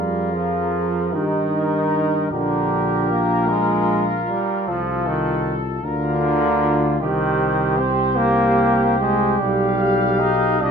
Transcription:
0, 0, Header, 1, 6, 480
1, 0, Start_track
1, 0, Tempo, 797872
1, 1395, Time_signature, 6, 3, 24, 8
1, 1395, Tempo, 782269
1, 4755, Tempo, 801068
1, 6499, End_track
2, 0, Start_track
2, 0, Title_t, "Trumpet section"
2, 0, Program_c, 0, 61
2, 0, Note_on_c, 0, 70, 42
2, 665, Note_off_c, 0, 70, 0
2, 685, Note_on_c, 0, 70, 47
2, 1383, Note_off_c, 0, 70, 0
2, 1396, Note_on_c, 0, 70, 49
2, 2814, Note_off_c, 0, 70, 0
2, 2830, Note_on_c, 0, 69, 48
2, 3543, Note_off_c, 0, 69, 0
2, 3551, Note_on_c, 0, 70, 52
2, 4166, Note_off_c, 0, 70, 0
2, 4270, Note_on_c, 0, 72, 55
2, 5694, Note_off_c, 0, 72, 0
2, 5724, Note_on_c, 0, 77, 58
2, 6423, Note_off_c, 0, 77, 0
2, 6433, Note_on_c, 0, 75, 65
2, 6499, Note_off_c, 0, 75, 0
2, 6499, End_track
3, 0, Start_track
3, 0, Title_t, "Euphonium"
3, 0, Program_c, 1, 58
3, 0, Note_on_c, 1, 68, 41
3, 681, Note_on_c, 1, 67, 45
3, 690, Note_off_c, 1, 68, 0
3, 1391, Note_off_c, 1, 67, 0
3, 1394, Note_on_c, 1, 65, 49
3, 2650, Note_off_c, 1, 65, 0
3, 2841, Note_on_c, 1, 65, 49
3, 3524, Note_off_c, 1, 65, 0
3, 3553, Note_on_c, 1, 65, 50
3, 4274, Note_on_c, 1, 67, 50
3, 4283, Note_off_c, 1, 65, 0
3, 5720, Note_off_c, 1, 67, 0
3, 5725, Note_on_c, 1, 67, 59
3, 6424, Note_off_c, 1, 67, 0
3, 6437, Note_on_c, 1, 67, 61
3, 6499, Note_off_c, 1, 67, 0
3, 6499, End_track
4, 0, Start_track
4, 0, Title_t, "Flugelhorn"
4, 0, Program_c, 2, 56
4, 0, Note_on_c, 2, 65, 58
4, 684, Note_on_c, 2, 63, 50
4, 693, Note_off_c, 2, 65, 0
4, 1390, Note_off_c, 2, 63, 0
4, 1394, Note_on_c, 2, 67, 65
4, 2114, Note_on_c, 2, 65, 53
4, 2124, Note_off_c, 2, 67, 0
4, 3384, Note_off_c, 2, 65, 0
4, 3544, Note_on_c, 2, 65, 57
4, 4245, Note_off_c, 2, 65, 0
4, 4270, Note_on_c, 2, 67, 65
4, 6411, Note_off_c, 2, 67, 0
4, 6444, Note_on_c, 2, 65, 69
4, 6499, Note_off_c, 2, 65, 0
4, 6499, End_track
5, 0, Start_track
5, 0, Title_t, "Trombone"
5, 0, Program_c, 3, 57
5, 0, Note_on_c, 3, 55, 52
5, 200, Note_on_c, 3, 53, 63
5, 209, Note_off_c, 3, 55, 0
5, 677, Note_on_c, 3, 51, 66
5, 686, Note_off_c, 3, 53, 0
5, 1387, Note_off_c, 3, 51, 0
5, 1391, Note_on_c, 3, 50, 63
5, 1872, Note_on_c, 3, 58, 59
5, 1881, Note_off_c, 3, 50, 0
5, 2111, Note_on_c, 3, 56, 72
5, 2120, Note_off_c, 3, 58, 0
5, 2494, Note_off_c, 3, 56, 0
5, 2598, Note_on_c, 3, 55, 58
5, 2846, Note_on_c, 3, 53, 64
5, 2855, Note_off_c, 3, 55, 0
5, 3082, Note_on_c, 3, 51, 58
5, 3091, Note_off_c, 3, 53, 0
5, 3387, Note_off_c, 3, 51, 0
5, 3551, Note_on_c, 3, 50, 75
5, 4248, Note_off_c, 3, 50, 0
5, 4267, Note_on_c, 3, 51, 72
5, 4751, Note_on_c, 3, 60, 70
5, 4760, Note_off_c, 3, 51, 0
5, 4980, Note_on_c, 3, 58, 74
5, 4989, Note_off_c, 3, 60, 0
5, 5468, Note_off_c, 3, 58, 0
5, 5471, Note_on_c, 3, 56, 71
5, 5717, Note_on_c, 3, 55, 70
5, 5726, Note_off_c, 3, 56, 0
5, 6197, Note_on_c, 3, 63, 82
5, 6206, Note_off_c, 3, 55, 0
5, 6442, Note_on_c, 3, 62, 75
5, 6451, Note_off_c, 3, 63, 0
5, 6499, Note_off_c, 3, 62, 0
5, 6499, End_track
6, 0, Start_track
6, 0, Title_t, "Tuba"
6, 0, Program_c, 4, 58
6, 0, Note_on_c, 4, 41, 43
6, 679, Note_on_c, 4, 43, 47
6, 688, Note_off_c, 4, 41, 0
6, 1395, Note_on_c, 4, 34, 50
6, 1404, Note_off_c, 4, 43, 0
6, 2675, Note_off_c, 4, 34, 0
6, 2842, Note_on_c, 4, 36, 50
6, 3524, Note_off_c, 4, 36, 0
6, 3549, Note_on_c, 4, 38, 52
6, 4274, Note_on_c, 4, 36, 58
6, 4284, Note_off_c, 4, 38, 0
6, 5718, Note_off_c, 4, 36, 0
6, 5722, Note_on_c, 4, 35, 61
6, 6436, Note_on_c, 4, 36, 58
6, 6445, Note_off_c, 4, 35, 0
6, 6499, Note_off_c, 4, 36, 0
6, 6499, End_track
0, 0, End_of_file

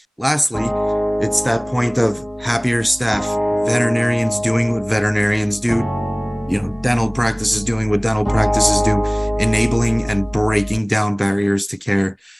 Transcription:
0, 0, Header, 1, 3, 480
1, 0, Start_track
1, 0, Tempo, 500000
1, 10356, End_track
2, 0, Start_track
2, 0, Title_t, "Hammered dulcimer"
2, 0, Program_c, 0, 15
2, 518, Note_on_c, 0, 56, 45
2, 530, Note_on_c, 0, 60, 45
2, 547, Note_on_c, 0, 63, 36
2, 551, Note_on_c, 0, 68, 45
2, 2976, Note_off_c, 0, 56, 0
2, 2984, Note_off_c, 0, 60, 0
2, 2987, Note_on_c, 0, 56, 44
2, 2988, Note_on_c, 0, 60, 44
2, 2996, Note_off_c, 0, 63, 0
2, 3000, Note_on_c, 0, 63, 43
2, 3011, Note_off_c, 0, 68, 0
2, 3015, Note_on_c, 0, 68, 47
2, 5460, Note_on_c, 0, 57, 50
2, 5472, Note_on_c, 0, 61, 37
2, 5484, Note_on_c, 0, 66, 45
2, 5494, Note_on_c, 0, 69, 52
2, 5518, Note_off_c, 0, 68, 0
2, 5520, Note_off_c, 0, 56, 0
2, 5530, Note_off_c, 0, 60, 0
2, 6461, Note_off_c, 0, 63, 0
2, 7923, Note_on_c, 0, 56, 50
2, 7935, Note_on_c, 0, 60, 47
2, 7939, Note_on_c, 0, 63, 39
2, 7949, Note_on_c, 0, 68, 54
2, 7981, Note_off_c, 0, 57, 0
2, 7981, Note_off_c, 0, 69, 0
2, 7992, Note_off_c, 0, 61, 0
2, 8603, Note_off_c, 0, 66, 0
2, 10356, Note_off_c, 0, 56, 0
2, 10356, Note_off_c, 0, 60, 0
2, 10356, Note_off_c, 0, 63, 0
2, 10356, Note_off_c, 0, 68, 0
2, 10356, End_track
3, 0, Start_track
3, 0, Title_t, "Upright bass"
3, 0, Program_c, 1, 32
3, 526, Note_on_c, 1, 32, 52
3, 2962, Note_off_c, 1, 32, 0
3, 3000, Note_on_c, 1, 32, 54
3, 5432, Note_off_c, 1, 32, 0
3, 5472, Note_on_c, 1, 30, 64
3, 7901, Note_off_c, 1, 30, 0
3, 7933, Note_on_c, 1, 32, 72
3, 10356, Note_off_c, 1, 32, 0
3, 10356, End_track
0, 0, End_of_file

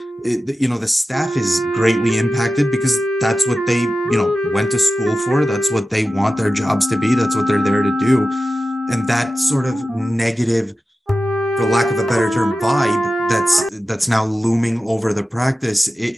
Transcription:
0, 0, Header, 1, 4, 480
1, 0, Start_track
1, 0, Tempo, 500000
1, 13140, End_track
2, 0, Start_track
2, 0, Title_t, "Clarinet"
2, 0, Program_c, 0, 71
2, 0, Note_on_c, 0, 65, 73
2, 615, Note_off_c, 0, 65, 0
2, 1088, Note_on_c, 0, 65, 86
2, 2016, Note_on_c, 0, 67, 83
2, 2031, Note_off_c, 0, 65, 0
2, 2482, Note_off_c, 0, 67, 0
2, 2488, Note_on_c, 0, 67, 86
2, 3426, Note_on_c, 0, 65, 82
2, 3441, Note_off_c, 0, 67, 0
2, 3925, Note_on_c, 0, 68, 90
2, 3940, Note_off_c, 0, 65, 0
2, 4175, Note_on_c, 0, 67, 80
2, 4189, Note_off_c, 0, 68, 0
2, 4272, Note_on_c, 0, 68, 69
2, 4286, Note_off_c, 0, 67, 0
2, 4294, Note_on_c, 0, 67, 84
2, 4309, Note_off_c, 0, 68, 0
2, 4866, Note_on_c, 0, 65, 79
2, 4880, Note_off_c, 0, 67, 0
2, 5102, Note_on_c, 0, 67, 81
2, 5116, Note_off_c, 0, 65, 0
2, 5580, Note_off_c, 0, 67, 0
2, 5812, Note_on_c, 0, 60, 76
2, 9334, Note_on_c, 0, 61, 53
2, 9348, Note_off_c, 0, 60, 0
2, 9414, Note_on_c, 0, 60, 52
2, 9428, Note_off_c, 0, 61, 0
2, 9498, Note_on_c, 0, 58, 53
2, 9512, Note_off_c, 0, 60, 0
2, 9592, Note_on_c, 0, 60, 55
2, 9606, Note_off_c, 0, 58, 0
2, 9680, Note_off_c, 0, 60, 0
2, 10657, Note_on_c, 0, 67, 100
2, 11620, Note_on_c, 0, 64, 81
2, 11634, Note_off_c, 0, 67, 0
2, 12022, Note_on_c, 0, 67, 65
2, 12036, Note_off_c, 0, 64, 0
2, 12097, Note_on_c, 0, 65, 86
2, 12111, Note_off_c, 0, 67, 0
2, 13073, Note_on_c, 0, 67, 90
2, 13088, Note_off_c, 0, 65, 0
2, 13140, Note_off_c, 0, 67, 0
2, 13140, End_track
3, 0, Start_track
3, 0, Title_t, "Muted trumpet"
3, 0, Program_c, 1, 59
3, 10641, Note_on_c, 1, 67, 84
3, 11532, Note_on_c, 1, 65, 49
3, 11547, Note_off_c, 1, 67, 0
3, 11600, Note_on_c, 1, 64, 67
3, 11615, Note_off_c, 1, 65, 0
3, 12037, Note_off_c, 1, 64, 0
3, 12037, Note_on_c, 1, 64, 53
3, 12081, Note_on_c, 1, 65, 81
3, 12096, Note_off_c, 1, 64, 0
3, 12986, Note_on_c, 1, 68, 57
3, 13001, Note_off_c, 1, 65, 0
3, 13060, Note_on_c, 1, 67, 80
3, 13074, Note_off_c, 1, 68, 0
3, 13140, Note_off_c, 1, 67, 0
3, 13140, End_track
4, 0, Start_track
4, 0, Title_t, "Darbuka"
4, 10648, Note_on_c, 9, 64, 85
4, 10744, Note_off_c, 9, 64, 0
4, 11600, Note_on_c, 9, 63, 66
4, 11696, Note_off_c, 9, 63, 0
4, 13039, Note_on_c, 9, 63, 67
4, 13135, Note_off_c, 9, 63, 0
4, 13140, End_track
0, 0, End_of_file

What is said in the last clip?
eh, it, you know the staff is greatly impacted because that's what they you know went to school for. That's what they want their jobs to be. That's what they're there to do. And that sort of negative for lack of a better term vibe that's that's now looming over the practice it,